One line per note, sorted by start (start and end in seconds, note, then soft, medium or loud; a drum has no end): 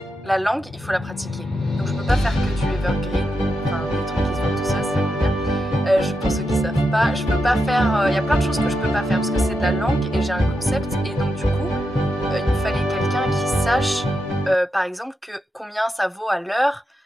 0.01 0.08 G2 soft
0.09 0.15 G2 soft
0.17 0.23 G2 soft
0.24 0.30 G2 soft
0.31 0.37 G2 soft
0.38 0.45 G2 soft
0.46 0.52 G2 soft
0.53 0.60 G2 soft
0.61 0.68 G2 soft
0.70 0.75 G2 soft
0.76 0.83 G2 soft
0.84 0.91 G2 medium
0.92 0.98 G2 medium
0.99 1.06 G2 medium
1.07 1.13 G2 medium
1.14 1.20 G2 medium
1.22 1.28 G2 medium
1.29 1.34 G2 medium
1.35 1.43 G2 medium
1.44 1.50 G2 medium
1.51 1.58 G2 medium
1.59 1.65 G2 medium
1.66 1.72 G2 medium
1.74 1.79 G2 medium
1.81 1.87 G2 medium
1.88 1.94 G2 medium
1.96 2.03 G2 medium
2.08 2.16 G1 medium
2.08 2.20 G1 medium
2.08 2.17 G2 medium
2.08 6.21 D3 medium
2.08 6.21 B3 medium
2.08 2.17 D4 medium
2.08 6.20 D4 medium
2.08 6.21 D4 medium
2.08 6.20 G4 medium
2.08 6.21 G4 medium
2.08 2.17 B4 medium
2.08 6.21 B4 medium
2.08 6.20 D5 medium
2.08 6.21 D5 medium
2.08 2.18 G5 medium
2.08 concert bass drum medium
2.08 taiko loud
2.08 crash medium
2.35 2.46 G1 medium
2.35 2.43 G1 medium
2.35 2.43 G2 medium
2.35 2.43 D4 medium
2.35 2.43 B4 medium
2.35 2.44 G5 medium
2.35 taiko mid medium
2.60 2.71 G1 medium
2.60 2.69 G1 medium
2.60 2.69 G2 medium
2.60 2.69 D4 medium
2.60 2.68 B4 medium
2.60 2.69 G5 medium
2.60 taiko mid medium
2.87 2.97 G1 medium
2.87 2.95 G1 medium
2.87 2.95 G2 medium
2.87 2.95 D4 medium
2.87 2.95 B4 medium
2.87 2.95 G5 medium
2.87 taiko mid medium
3.12 3.23 G1 medium
3.12 3.21 G1 medium
3.12 3.21 G2 medium
3.12 3.21 D4 medium
3.12 3.20 B4 medium
3.12 3.21 G5 medium
3.12 taiko medium
3.39 3.50 G1 medium
3.39 3.48 G1 medium
3.39 3.47 G2 medium
3.39 3.47 D4 medium
3.39 3.47 B4 medium
3.39 3.47 G5 medium
3.64 3.76 G1 medium
3.64 3.73 G1 medium
3.64 3.73 G2 medium
3.64 3.73 D4 medium
3.64 3.72 B4 medium
3.64 3.74 G5 medium
3.64 taiko mid medium
3.91 3.99 G1 medium
3.91 4.02 G1 medium
3.91 4.00 G2 medium
3.91 3.99 D4 medium
3.91 3.99 B4 medium
3.91 3.99 G5 medium
4.16 4.25 G1 medium
4.16 4.27 G1 medium
4.16 4.25 G2 medium
4.16 4.25 D4 medium
4.16 4.24 B4 medium
4.16 4.25 G5 medium
4.16 taiko medium
4.43 4.51 G1 medium
4.43 4.53 G1 medium
4.43 4.51 G2 medium
4.43 4.51 D4 medium
4.43 4.51 B4 medium
4.43 4.51 G5 medium
4.43 taiko mid soft
4.68 4.76 G1 medium
4.68 4.79 G1 medium
4.68 4.77 G2 medium
4.68 4.77 D4 medium
4.68 4.76 B4 medium
4.68 4.77 G5 medium
4.68 taiko mid medium
4.94 5.03 G1 medium
4.94 5.05 G1 medium
4.94 5.03 G2 medium
4.94 5.03 D4 medium
4.94 5.02 B4 medium
4.94 5.04 G5 medium
4.94 taiko mid medium
5.20 5.31 G1 medium
5.20 5.29 G1 medium
5.20 5.29 G2 medium
5.20 5.28 D4 medium
5.20 5.28 B4 medium
5.20 5.30 G5 medium
5.20 taiko medium
5.46 5.57 G1 medium
5.46 5.55 G1 medium
5.46 5.55 G2 medium
5.46 5.54 D4 medium
5.46 5.54 B4 medium
5.46 5.56 G5 medium
5.71 5.83 G1 medium
5.71 5.81 G1 medium
5.71 5.81 G2 medium
5.71 5.79 D4 medium
5.71 5.79 B4 medium
5.71 5.81 G5 medium
5.71 taiko mid medium
5.97 6.09 G1 medium
5.97 6.07 G1 medium
5.97 6.06 G2 medium
5.97 6.05 D4 medium
5.97 6.05 B4 medium
5.97 6.07 G5 medium
6.22 6.32 D2 medium
6.22 6.35 D2 medium
6.22 6.98 D3 medium
6.22 10.23 D3 medium
6.22 10.23 A3 loud
6.22 10.23 D4 medium
6.22 6.32 D4 medium
6.22 10.36 D4 medium
6.22 10.23 F4 medium
6.22 6.30 A4 medium
6.22 10.40 A4 medium
6.22 10.08 D5 medium
6.22 10.36 D5 medium
6.22 6.33 F5 medium
6.22 taiko medium
6.26 10.40 F4 medium
6.48 6.60 D2 medium
6.48 6.58 D2 medium
6.48 6.58 D4 medium
6.48 6.56 A4 medium
6.48 6.59 F5 medium
6.48 taiko mid soft
6.74 6.84 D2 medium
6.74 6.87 D2 medium
6.74 6.84 D2 medium
6.74 6.84 D4 medium
6.74 6.82 A4 medium
6.74 6.85 F5 medium
6.74 taiko mid medium
7.01 7.10 D2 medium
7.01 7.12 D2 medium
7.01 7.11 D4 medium
7.01 7.09 A4 medium
7.01 7.11 F5 medium
7.01 taiko mid medium
7.27 7.36 D2 medium
7.27 7.39 D2 medium
7.27 7.36 D4 medium
7.27 7.35 A4 medium
7.27 7.38 F5 medium
7.27 taiko medium
7.53 7.62 D2 medium
7.53 7.64 D2 medium
7.53 7.62 D4 medium
7.53 7.61 A4 medium
7.53 7.63 F5 medium
7.79 7.88 D2 medium
7.79 7.91 D2 medium
7.79 7.87 D4 medium
7.79 7.87 A4 medium
7.79 7.89 F5 medium
7.79 taiko mid medium
8.05 8.14 D2 medium
8.05 8.16 D2 medium
8.05 8.14 D2 medium
8.05 8.14 D4 medium
8.05 8.13 A4 medium
8.05 8.16 F5 medium
8.32 8.40 D2 medium
8.32 8.43 D2 medium
8.32 8.40 D4 medium
8.32 8.40 A4 medium
8.32 8.42 F5 medium
8.32 taiko loud
8.57 8.66 D2 medium
8.57 8.68 D2 medium
8.57 8.65 D4 medium
8.57 8.65 A4 medium
8.57 8.68 F5 medium
8.57 taiko mid soft
8.83 8.92 D2 medium
8.83 8.95 D2 medium
8.83 8.91 D4 medium
8.83 8.91 A4 medium
8.83 8.93 F5 medium
8.83 taiko mid medium
9.09 9.17 D2 medium
9.09 9.18 D2 medium
9.09 9.20 D2 medium
9.09 9.18 D4 medium
9.09 9.18 A4 medium
9.09 9.19 F5 medium
9.09 taiko mid medium
9.34 9.44 D2 medium
9.34 9.47 D2 medium
9.34 9.43 D4 medium
9.34 9.42 A4 medium
9.34 9.45 F5 medium
9.34 taiko medium
9.61 9.70 D2 medium
9.61 9.72 D2 medium
9.61 9.70 D4 medium
9.61 9.69 A4 medium
9.61 9.70 F5 medium
9.87 9.95 D2 medium
9.87 9.96 D2 medium
9.87 9.99 D2 medium
9.87 9.96 D4 medium
9.87 9.96 A4 medium
9.87 9.96 F5 medium
9.87 taiko mid medium
10.13 10.21 D2 medium
10.13 10.22 D2 medium
10.13 10.25 D2 medium
10.13 10.21 D4 medium
10.13 10.21 A4 medium
10.13 10.22 F5 medium
10.39 10.47 G1 medium
10.39 10.50 G1 medium
10.39 10.47 G2 medium
10.39 11.14 G2 medium
10.39 14.52 D3 medium
10.39 14.52 B3 medium
10.39 14.52 D4 medium
10.39 14.55 D4 medium
10.39 10.48 D4 medium
10.39 14.55 G4 medium
10.39 14.52 G4 medium
10.39 10.47 B4 medium
10.39 14.55 B4 medium
10.39 14.55 D5 medium
10.39 14.52 D5 medium
10.39 10.48 G5 medium
10.39 taiko medium
10.65 10.74 G1 medium
10.65 10.76 G1 medium
10.65 10.74 G2 medium
10.65 10.74 D4 medium
10.65 10.73 B4 medium
10.65 10.74 G5 medium
10.65 taiko mid soft
10.91 11.00 G1 medium
10.91 11.02 G1 medium
10.91 10.99 G2 medium
10.91 11.00 D4 medium
10.91 10.99 B4 medium
10.91 11.00 G5 medium
10.91 taiko mid medium
11.16 11.25 G1 medium
11.16 11.28 G1 medium
11.16 11.25 G2 medium
11.16 11.26 D4 medium
11.16 11.24 B4 medium
11.16 11.28 G5 medium
11.16 taiko mid medium
11.42 11.54 G1 medium
11.42 11.52 G1 medium
11.42 11.52 G2 medium
11.42 11.51 D4 medium
11.42 11.50 B4 medium
11.42 11.53 G5 medium
11.42 taiko medium
11.68 11.80 G1 medium
11.68 11.78 G1 medium
11.68 11.77 G2 medium
11.68 11.77 D4 medium
11.68 11.76 B4 medium
11.68 11.78 G5 medium
11.94 12.04 G1 medium
11.94 12.06 G1 medium
11.94 12.03 G2 medium
11.94 12.04 D4 medium
11.94 12.02 B4 medium
11.94 12.06 G5 medium
11.94 taiko mid medium
12.20 12.32 G1 medium
12.20 12.30 G1 medium
12.20 12.30 G2 medium
12.20 12.30 D4 medium
12.20 12.28 B4 medium
12.20 12.31 G5 medium
12.47 12.55 G1 medium
12.47 12.58 G1 medium
12.47 12.55 G2 medium
12.47 12.56 D4 medium
12.47 12.56 B4 medium
12.47 12.55 G5 medium
12.47 taiko loud
12.73 12.81 G1 medium
12.73 12.84 G1 medium
12.73 12.81 G2 medium
12.73 12.82 D4 medium
12.73 12.81 B4 medium
12.73 12.83 G5 medium
12.73 taiko mid soft
12.99 13.10 G1 medium
12.99 13.08 G1 medium
12.99 13.07 G2 medium
12.99 13.07 D4 medium
12.99 13.07 B4 medium
12.99 13.09 G5 medium
12.99 taiko mid medium
13.25 13.36 G1 medium
13.25 13.34 G1 medium
13.25 13.33 G2 medium
13.25 13.34 D4 medium
13.25 13.35 B4 soft
13.25 13.36 G5 medium
13.25 taiko mid soft
13.51 13.62 G1 medium
13.51 13.60 G1 medium
13.51 13.59 G2 medium
13.51 13.60 D4 medium
13.51 13.60 B4 medium
13.51 13.61 G5 medium
13.51 taiko medium
13.77 13.88 G1 medium
13.77 13.86 G1 medium
13.77 13.86 G2 medium
13.77 13.86 D4 medium
13.77 13.85 B4 medium
13.77 13.88 G5 medium
14.03 14.14 G1 medium
14.03 14.12 G1 medium
14.03 14.12 G2 medium
14.03 14.11 D4 medium
14.03 14.11 B4 medium
14.03 14.13 G5 medium
14.03 taiko mid medium
14.29 14.38 G1 medium
14.29 14.40 G1 medium
14.29 14.37 G2 medium
14.29 14.37 D4 medium
14.29 14.39 B4 medium
14.29 14.38 G5 medium